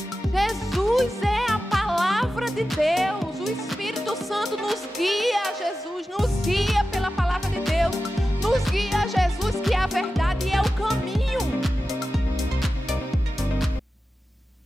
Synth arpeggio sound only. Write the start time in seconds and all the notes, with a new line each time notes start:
0.12 G3
0.24 G4
0.37 G3
0.49 G3
0.61 A4
0.74 G3
0.86 G3
0.98 A#4
1.11 G3
1.23 G3
1.36 A4
1.48 G3
1.61 G3
1.85 G3
1.98 G3
2.10 G3
2.23 G4
2.35 C4
2.47 C4
2.60 A4
2.72 C4
2.84 C4
2.97 A#4
3.09 C4
3.21 G4
3.34 C4
3.46 C4
3.59 A4
3.71 C4
3.84 C4
3.96 A#4
4.09 C4
4.21 G4
4.33 C4
4.46 C4
4.58 A4
4.70 G4
4.83 C4
4.95 C4
5.08 A4
5.20 G4
5.33 C4
5.45 G4
5.57 C4
6.19 F4
6.32 G3
6.44 G3
6.57 G4
6.69 G3
6.81 G3
6.94 A4
7.06 G3
7.18 G3
7.31 G4
7.43 G3
7.56 G3
7.81 G3
7.93 G3
8.05 G3
8.18 G4
8.30 G3
8.42 G3
8.55 A4
8.67 G3
8.80 G3
8.92 A#4
9.04 G3
9.17 G3
9.29 A4
9.41 G3
9.54 G3
9.79 G3
9.91 G3
10.04 G3
10.16 G4
10.29 C4
10.41 C4
10.53 A4
10.66 C4
10.78 C4
10.90 A#4
11.03 C4
11.15 C4
11.28 A4
11.40 C4
11.52 C4
11.77 C4
11.89 C4
12.02 C4
12.14 A#4
12.27 C4
12.39 C4
12.51 C5
12.64 C4
12.76 C4
12.89 D5
13.01 C4
13.13 C4
13.26 A#4
13.38 C4
13.51 C4
13.75 C4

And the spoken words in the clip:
Jesus é a palavra de Deus. O Espírito Santo nos guia a Jesus, nos guia pela palavra de Deus, nos guia a Jesus, que é a verdade e é o caminho.